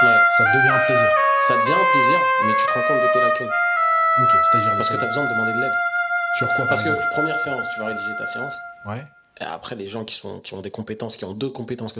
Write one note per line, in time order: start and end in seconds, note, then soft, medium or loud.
0.00 0.47 F5 loud
0.46 0.71 G5 loud
0.70 1.18 D#5 loud
1.17 1.65 C#5 loud
1.66 2.43 C5 loud
2.42 2.67 C#5 medium
2.68 3.33 D#5 loud
3.50 3.78 F5 medium
3.77 4.96 E5 medium
4.97 8.83 F5 medium